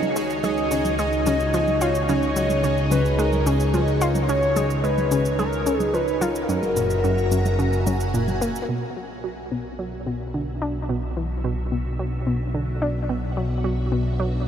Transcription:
0.00 6.46 C#2 medium
0.00 6.49 D#4 medium
0.00 8.70 F#4 medium
0.00 7.37 G#4 medium
0.00 6.49 C#5 medium
0.00 8.70 G#5 medium
0.00 high conga soft
0.00 cabasa soft
0.16 0.26 G#3 medium
0.16 cabasa medium
0.30 cabasa medium
0.43 0.69 G#3 medium
0.43 0.95 D#5 loud
0.43 high conga soft
0.43 cabasa medium
0.58 cabasa soft
0.71 0.88 C#3 medium
0.71 cabasa medium
0.85 high conga soft
0.85 cabasa medium
0.98 1.16 G#3 medium
0.98 1.83 D#5 loud
0.98 cabasa medium
1.12 cabasa soft
1.26 1.37 C#3 medium
1.26 high conga soft
1.26 cabasa medium
1.40 cabasa medium
1.54 1.71 F3 medium
1.54 cabasa medium
1.67 high conga soft
1.67 cabasa soft
1.81 2.07 F4 medium
1.81 2.91 C#5 loud
1.81 cabasa medium
1.95 cabasa medium
2.09 2.35 C#3 medium
2.09 high conga soft
2.09 cabasa soft
2.23 cabasa soft
2.36 2.53 F#3 medium
2.36 cabasa medium
2.50 high conga soft
2.50 cabasa medium
2.64 2.74 C#3 loud
2.64 cabasa medium
2.77 cabasa soft
2.91 3.02 C#3 medium
2.91 3.20 B4 medium
2.91 high conga soft
2.91 cabasa medium
3.05 cabasa soft
3.19 3.36 G#3 medium
3.19 3.48 A#4 loud
3.19 cabasa medium
3.33 high conga soft
3.33 cabasa soft
3.46 3.57 C#3 medium
3.46 4.01 G#4 medium
3.46 cabasa medium
3.60 cabasa medium
3.74 3.91 F3 medium
3.74 high conga soft
3.74 cabasa soft
3.88 cabasa soft
4.01 4.27 F4 medium
4.01 cabasa medium
4.15 high conga soft
4.15 cabasa medium
4.29 4.46 C#3 medium
4.29 4.86 C#5 loud
4.29 cabasa medium
4.43 cabasa soft
4.56 4.67 G#3 medium
4.56 high conga soft
4.56 cabasa medium
4.70 cabasa soft
4.84 5.10 G#3 medium
4.84 5.39 B4 loud
4.84 cabasa soft
4.98 high conga soft
4.98 cabasa soft
5.11 5.29 C#3 medium
5.11 cabasa medium
5.25 cabasa soft
5.39 5.56 G#3 medium
5.39 5.79 A#4 loud
5.39 high conga soft
5.39 cabasa soft
5.53 cabasa soft
5.66 5.77 C#3 medium
5.66 cabasa medium
5.79 5.96 G#4 loud
5.79 high conga soft
5.79 cabasa soft
5.94 6.11 F3 medium
5.94 6.23 B4 loud
5.94 cabasa soft
6.08 cabasa soft
6.21 6.47 F4 medium
6.21 8.14 A#4 loud
6.21 high conga soft
6.21 cabasa medium
6.35 cabasa medium
6.49 8.66 F#1 medium
6.49 6.75 F#2 medium
6.49 14.47 F#4 medium
6.49 cabasa medium
6.63 high conga soft
6.63 cabasa soft
6.73 6.94 A#2 medium
6.73 14.47 E5 medium
6.73 8.69 A#5 medium
6.73 cabasa medium
6.90 cabasa medium
7.04 7.14 F#2 loud
7.04 10.25 G#5 medium
7.04 high conga soft
7.04 cabasa medium
7.18 cabasa soft
7.31 7.42 F#2 medium
7.31 cabasa medium
7.45 high conga soft
7.45 cabasa soft
7.59 7.76 C#3 medium
7.59 cabasa medium
7.73 cabasa soft
7.86 7.97 F#2 medium
7.86 high conga soft
7.86 cabasa medium
8.00 cabasa medium
8.14 8.31 A#2 medium
8.14 cabasa medium
8.28 high conga soft
8.28 cabasa soft
8.41 8.67 A#3 medium
8.41 cabasa medium
8.56 cabasa soft
8.69 14.47 B1 medium
8.69 8.86 B2 medium
8.69 14.47 B3 medium
8.96 9.07 F#3 medium
9.24 9.50 F#3 medium
9.52 9.69 B2 medium
9.77 9.96 F#3 medium
9.77 14.47 D4 medium
10.06 10.17 B2 medium
10.34 10.51 D3 medium
10.62 10.88 D4 medium
10.89 11.15 B2 medium
11.17 11.34 E3 medium
11.44 11.55 B2 medium
11.72 11.82 B2 medium
11.99 12.17 F#3 medium
12.27 12.37 B2 medium
12.54 12.72 D3 medium
12.82 13.08 D4 medium
13.09 13.27 B2 medium
13.37 13.47 F#3 medium
13.64 13.90 F#3 medium
13.92 14.09 B2 medium
14.20 14.37 F#3 medium

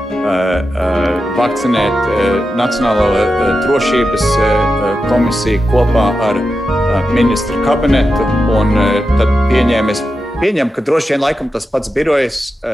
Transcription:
0.00 0.30 C#5 medium
0.10 0.34 G#3 medium
0.10 0.34 C#4 medium
0.10 0.34 E4 medium
0.10 0.35 G#4 medium
0.53 1.07 C#2 medium
0.79 1.16 F4 medium
0.79 1.20 G#4 medium
0.95 1.17 G#3 medium
0.95 1.17 C#4 medium
0.95 1.18 D#4 soft
0.95 1.18 F4 medium
1.18 1.36 F#4 medium
1.18 1.37 A#4 medium
1.34 1.58 G#3 soft
1.34 1.58 C#4 soft
1.34 1.58 D#4 medium
1.34 1.58 F4 medium
1.34 1.58 G#4 medium
1.34 1.60 C5 medium
1.59 1.76 A#4 medium
1.59 1.75 C#5 medium
1.76 2.30 C#2 medium
1.76 2.35 F4 medium
1.76 2.03 F#4 medium
1.76 2.05 A#4 loud
2.04 2.30 A#4 medium
2.04 2.32 C#5 medium
2.16 2.39 A#3 medium
2.16 2.39 C#4 medium
2.16 2.40 F4 medium
2.16 2.40 F#4 medium
2.32 2.58 C5 medium
2.32 2.59 D#5 medium
2.58 2.80 A#3 medium
2.58 2.80 C#4 medium
2.58 2.80 F4 soft
2.58 2.81 F#4 medium
2.58 2.81 F5 loud
2.62 2.80 C#5 medium
2.81 2.99 C5 medium
2.81 2.99 D#5 medium
2.98 3.51 D#2 medium
2.98 3.57 F#4 medium
2.98 3.40 C#5 loud
3.02 3.38 A#4 medium
3.38 3.60 A#3 medium
3.38 3.60 C#4 medium
3.38 3.61 D#4 medium
3.38 3.61 F#4 medium
3.38 3.81 F5 loud
3.42 3.78 C#5 medium
3.79 4.01 A#3 medium
3.79 4.02 C#4 medium
3.79 4.02 D#4 soft
3.79 4.02 F#4 medium
3.79 4.18 A#4 medium
3.79 4.22 D#5 loud
4.20 4.74 G#1 loud
4.20 4.80 G#4 medium
4.20 4.81 G#4 medium
4.20 4.86 C#5 loud
4.61 4.84 G#3 medium
4.61 4.84 C#4 medium
4.61 4.84 D#4 medium
4.61 4.85 G#4 medium
4.84 5.03 F4 medium
4.84 5.03 G#4 medium
5.02 5.23 G#1 medium
5.02 5.25 A#3 medium
5.02 5.25 C4 soft
5.02 5.41 D#4 medium
5.02 5.24 D#4 medium
5.02 5.26 D#4 soft
5.02 5.26 G#4 medium
5.02 5.26 A#4 medium
5.26 5.42 A#1 medium
5.26 5.44 G#4 medium
5.26 5.43 C5 medium
5.45 5.98 A#1 medium
5.69 6.07 F4 medium
5.69 6.10 G#4 medium
5.87 6.09 A#3 medium
5.87 6.09 C#4 soft
5.87 6.10 F4 medium
5.87 6.10 A#4 medium
6.09 6.27 F#4 medium
6.09 6.28 A#4 medium
6.27 6.49 A#3 medium
6.27 6.50 C#4 soft
6.27 6.50 F4 soft
6.27 6.49 F4 medium
6.27 6.50 A#4 soft
6.27 6.50 C5 medium
6.49 6.66 A#4 medium
6.49 6.68 C#5 medium
6.68 7.20 F#1 medium
6.68 6.92 A#4 medium
6.68 7.26 A#4 medium
6.68 6.95 D#5 loud
6.95 7.19 A#4 medium
6.95 7.20 C#5 medium
7.08 7.30 A#3 medium
7.08 7.30 C#4 medium
7.08 7.30 F#4 medium
7.08 7.31 A#4 medium
7.22 7.47 G#4 medium
7.22 7.49 C5 medium
7.47 7.70 A#3 medium
7.47 7.71 C#4 medium
7.47 7.71 F#4 medium
7.47 7.76 A#4 medium
7.47 7.71 A#4 medium
7.47 7.77 C#5 medium
7.88 8.14 G#1 medium
7.88 8.21 G#3 medium
7.88 8.21 C#4 medium
7.88 8.22 F4 medium
7.88 8.22 G#4 medium
8.10 8.65 C4 medium
8.10 8.48 D#4 medium
8.10 8.48 G#4 medium
8.27 8.81 G#1 medium
8.27 8.50 A#3 medium
8.27 8.51 C4 medium
8.27 8.51 D#4 medium
8.27 8.51 G#4 medium
8.50 8.67 F#4 medium
8.50 8.69 A#4 medium
8.68 8.92 A#3 medium
8.68 8.92 C4 medium
8.68 8.92 D#4 soft
8.68 9.06 G#4 medium
8.68 9.11 C5 medium
8.72 8.93 G#4 medium
9.08 9.63 C#2 loud
9.08 9.89 F4 medium
9.08 9.89 G#4 medium
9.08 9.89 C#5 medium
9.50 9.73 G#3 medium
9.50 9.74 C#4 medium
9.50 9.74 F4 medium
9.50 9.75 G#4 medium
9.92 10.15 G#3 medium
9.92 10.15 C#4 medium
9.92 10.16 F4 medium
9.92 10.16 G#4 medium
10.16 10.33 F#4 medium
10.16 10.35 A#4 medium
10.34 10.44 C#2 medium
10.34 10.44 E4 medium
10.34 10.44 G#4 medium

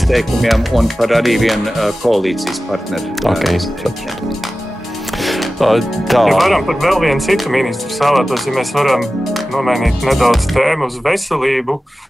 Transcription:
0.00 0.11 E2 loud
0.00 1.95 E4 medium
0.00 1.95 C#5 medium
0.00 1.95 G#5 medium
0.00 kick loud
0.00 closed hi-hat medium
0.16 clap soft
0.16 closed hi-hat medium
0.16 high conga medium
0.26 0.35 B1 medium
0.26 0.38 E3 medium
0.26 0.39 G#3 medium
0.26 0.39 B3 medium
0.26 0.39 C#4 medium
0.26 0.39 G#4 loud
0.26 open hi-hat loud
0.40 closed hi-hat medium
0.40 low conga medium
0.51 0.78 E1 medium
0.51 kick loud
0.51 clap loud
0.51 closed hi-hat medium
0.66 finger snap medium
0.66 closed hi-hat soft
0.75 0.84 E2 medium
0.75 kick medium
0.75 open hi-hat loud
0.75 high conga medium
0.90 finger snap medium
0.90 closed hi-hat medium
1.01 closed hi-hat medium
1.14 closed hi-hat medium
1.14 high conga medium
1.25 1.43 E3 medium
1.25 1.43 G#3 medium
1.25 1.43 B3 medium
1.25 1.43 C#4 medium
1.25 1.44 B4 medium
1.25 finger snap medium
1.25 open hi-hat loud
1.39 closed hi-hat medium
1.39 low conga medium
1.50 clap loud
1.50 closed hi-hat medium
1.65 closed hi-hat soft
1.75 open hi-hat loud
1.75 high conga medium
1.88 open hi-hat medium
2.00 9.82 F#3 medium
2.00 9.82 A3 medium
2.00 9.82 D#4 medium
2.00 9.82 G#5 medium
2.00 closed hi-hat medium
2.13 closed hi-hat soft
2.23 3.57 F#3 medium
2.23 3.57 A3 medium
2.23 3.57 C#4 medium
2.23 3.58 D#4 medium
2.23 3.58 G#4 medium
2.38 closed hi-hat medium
2.48 clap loud
2.48 closed hi-hat medium
2.86 closed hi-hat medium
2.98 closed hi-hat medium
3.36 closed hi-hat medium
3.47 clap loud
3.47 closed hi-hat medium
3.60 3.70 F#3 medium
3.60 3.70 A3 medium
3.60 3.70 C#4 medium
3.60 3.70 D#4 medium
3.60 3.70 G#4 medium
3.86 closed hi-hat medium
3.96 closed hi-hat medium
4.09 clap soft
4.09 closed hi-hat soft
4.20 4.32 F#3 medium
4.20 4.32 A3 medium
4.20 4.32 C#4 medium
4.20 4.33 D#4 medium
4.20 4.33 G#4 loud
4.34 closed hi-hat medium
4.45 clap loud
4.45 closed hi-hat medium
4.59 closed hi-hat soft
4.84 closed hi-hat medium
4.95 closed hi-hat medium
5.08 closed hi-hat soft
5.18 5.30 F#3 medium
5.18 5.30 A3 medium
5.18 5.31 C#4 medium
5.18 5.31 D#4 medium
5.18 5.31 F#4 loud
5.32 5.48 F#3 medium
5.32 5.48 A3 medium
5.32 5.48 C#4 medium
5.32 5.48 D#4 medium
5.32 5.49 G#4 medium
5.32 closed hi-hat medium
5.43 clap loud
5.43 closed hi-hat medium
5.57 closed hi-hat soft
5.68 6.14 F#3 medium
5.68 6.15 A3 medium
5.68 6.15 C#4 medium
5.68 6.15 D#4 medium
5.68 6.15 A4 medium
5.81 closed hi-hat medium
5.93 closed hi-hat medium
6.07 closed hi-hat soft
6.16 7.50 F#3 medium
6.16 7.50 A3 medium
6.16 7.51 C#4 medium
6.16 7.51 D#4 medium
6.16 7.51 G#4 medium
6.31 closed hi-hat medium
6.41 clap loud
6.41 closed hi-hat medium
6.81 closed hi-hat medium
6.91 closed hi-hat medium
7.29 7.44 A4 medium
7.29 closed hi-hat medium
7.40 clap loud
7.40 closed hi-hat medium
7.53 7.63 F#3 medium
7.53 7.63 A3 medium
7.53 7.63 C#4 medium
7.53 7.63 D#4 medium
7.53 7.63 G#4 medium
7.65 7.74 B4 medium
7.78 7.85 B4 medium
7.78 closed hi-hat medium
7.89 7.98 A4 medium
7.89 closed hi-hat medium
8.03 8.10 A4 medium
8.03 clap soft
8.03 closed hi-hat soft
8.14 8.26 F#3 medium
8.14 8.26 A3 medium
8.14 8.26 C#4 medium
8.14 8.26 D#4 medium
8.14 8.26 G#4 loud
8.28 closed hi-hat medium
8.38 clap loud
8.38 closed hi-hat medium
8.53 closed hi-hat soft
8.77 closed hi-hat medium
8.88 9.04 C#5 medium
8.88 closed hi-hat medium
9.02 closed hi-hat medium
9.12 9.24 F#3 medium
9.12 9.24 A3 medium
9.12 9.24 C#4 medium
9.12 9.24 D#4 medium
9.12 9.24 F#4 loud
9.26 9.42 F#3 medium
9.26 9.42 A3 medium
9.26 9.42 C#4 medium
9.26 9.42 D#4 medium
9.26 9.42 G#4 loud
9.26 9.33 D#5 medium
9.26 closed hi-hat medium
9.37 9.46 D#5 medium
9.37 clap loud
9.37 closed hi-hat medium
9.51 closed hi-hat soft
9.61 10.08 F#3 medium
9.61 10.08 A3 medium
9.61 10.08 C#4 medium
9.61 10.08 D#4 medium
9.61 10.09 A4 medium
9.75 closed hi-hat medium
9.85 9.94 F#2 loud
9.85 10.59 F#4 medium
9.85 10.59 D#5 medium
9.85 10.59 G#5 medium
9.85 kick loud
9.85 closed hi-hat medium
9.85 crash loud
9.85 high conga medium
9.85 shaker medium
10.00 closed hi-hat medium
10.00 shaker medium
10.10 10.19 C#2 medium
10.10 10.59 F#3 medium
10.10 10.59 A3 medium
10.10 10.59 C#4 medium
10.10 10.59 D#4 medium
10.10 10.59 G#4 medium
10.10 open hi-hat loud
10.10 shaker medium
10.24 closed hi-hat medium
10.24 shaker medium
10.35 10.59 F#1 medium
10.35 kick loud
10.35 clap loud
10.35 closed hi-hat medium
10.35 shaker medium
10.49 finger snap medium
10.49 closed hi-hat medium
10.49 high conga medium
10.49 shaker soft

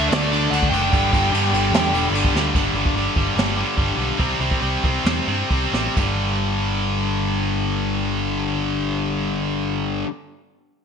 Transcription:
0.00 0.11 D3 loud
0.00 0.12 A3 medium
0.00 0.12 D4 loud
0.00 2.51 D4 medium
0.00 2.51 A4 medium
0.00 0.92 E5 medium
0.09 0.47 D2 medium
0.09 0.31 D3 loud
0.09 0.31 A3 medium
0.09 0.32 D4 loud
0.09 0.52 D5 medium
0.09 snare loud
0.09 crash medium
0.32 0.52 D3 medium
0.32 0.52 A3 loud
0.32 0.53 D4 loud
0.32 crash medium
0.50 0.69 D2 medium
0.50 0.72 D3 loud
0.50 0.71 A3 medium
0.50 0.73 D4 loud
0.50 0.69 F#5 medium
0.50 crash loud
0.63 kick medium
0.70 0.89 F#1 medium
0.70 0.91 D3 medium
0.70 0.92 A3 medium
0.70 4.19 D4 loud
0.70 2.08 G5 loud
0.70 crash medium
0.92 1.10 G1 loud
0.92 1.11 G2 loud
0.92 1.11 D3 loud
0.92 2.52 G3 medium
0.92 1.11 G3 loud
0.92 kick loud
0.92 crash medium
1.12 1.30 G1 loud
1.12 1.32 G2 medium
1.12 1.32 D3 medium
1.12 1.32 G3 loud
1.12 kick loud
1.12 crash medium
1.31 1.49 G2 loud
1.31 1.53 G2 loud
1.31 1.53 D3 loud
1.31 1.54 G3 loud
1.31 crash medium
1.51 1.70 G1 medium
1.51 1.73 G2 medium
1.51 1.73 D3 loud
1.51 1.73 G3 medium
1.51 crash medium
1.71 1.89 E2 loud
1.71 1.94 G2 loud
1.71 1.94 D3 loud
1.71 1.94 G3 loud
1.71 crash loud
1.75 snare loud
1.91 2.09 E1 medium
1.91 2.13 G2 medium
1.91 crash medium
1.95 2.14 D3 medium
1.95 2.13 G3 medium
2.10 2.29 G1 medium
2.14 2.35 G2 medium
2.14 2.36 D3 loud
2.14 2.35 G3 loud
2.14 crash medium
2.25 kick medium
2.33 2.50 D2 medium
2.33 2.54 G2 medium
2.33 2.54 D3 medium
2.33 2.54 G3 medium
2.33 snare medium
2.55 2.67 G1 medium
2.55 2.74 G2 medium
2.55 2.75 D3 loud
2.55 2.76 G3 loud
2.55 kick loud
2.55 crash medium
2.73 2.86 G1 medium
2.73 2.95 G2 medium
2.73 2.95 D3 medium
2.73 open hi-hat soft
2.77 2.96 G3 loud
2.85 kick medium
2.94 3.07 G1 medium
2.94 3.16 G2 medium
2.94 3.16 D3 medium
2.94 3.18 G3 medium
2.94 open hi-hat medium
3.16 3.29 G1 medium
3.16 3.34 G2 medium
3.16 3.35 D3 medium
3.16 3.35 G3 loud
3.16 kick medium
3.36 3.61 G1 medium
3.36 3.56 G2 medium
3.36 3.56 D3 loud
3.36 3.57 G3 medium
3.36 snare loud
3.36 open hi-hat medium
3.57 3.76 G2 medium
3.57 3.76 D3 medium
3.57 3.77 G3 medium
3.57 open hi-hat soft
3.77 3.90 G1 medium
3.77 3.96 G2 medium
3.77 3.97 D3 medium
3.77 3.98 G3 medium
3.77 kick medium
3.77 open hi-hat medium
3.97 4.10 B1 medium
3.97 4.17 G2 medium
3.97 4.17 D3 medium
3.97 4.19 G3 medium
3.97 open hi-hat soft
4.19 4.32 C2 loud
4.19 4.40 C3 loud
4.19 4.41 G3 medium
4.19 4.41 C4 loud
4.19 kick loud
4.19 open hi-hat medium
4.40 4.53 C2 medium
4.40 4.59 C3 medium
4.40 4.61 G3 medium
4.40 4.61 C4 medium
4.40 open hi-hat medium
4.51 kick medium
4.61 4.76 C2 medium
4.61 4.83 C3 medium
4.61 4.84 G3 medium
4.61 4.84 C4 medium
4.61 open hi-hat medium
4.84 4.97 C2 medium
4.84 5.05 C3 medium
4.84 5.05 G3 loud
4.84 5.06 C4 loud
4.84 kick medium
4.84 open hi-hat medium
5.05 5.19 E2 medium
5.05 5.28 C3 medium
5.05 5.27 G3 medium
5.05 5.28 C4 loud
5.05 snare loud
5.05 open hi-hat medium
5.27 5.42 G2 medium
5.27 5.50 C3 medium
5.27 5.50 G3 medium
5.27 5.50 C4 medium
5.27 open hi-hat soft
5.51 5.65 C2 medium
5.51 5.73 C3 medium
5.51 5.74 G3 medium
5.51 5.74 C4 medium
5.51 kick medium
5.51 open hi-hat medium
5.72 5.87 A1 medium
5.72 5.95 C3 medium
5.72 5.96 G3 medium
5.72 5.96 C4 medium
5.72 snare medium
5.96 10.02 G1 medium
5.96 10.07 G2 medium
5.96 10.09 D3 loud
5.96 kick medium
5.96 crash medium
6.01 10.11 G3 medium

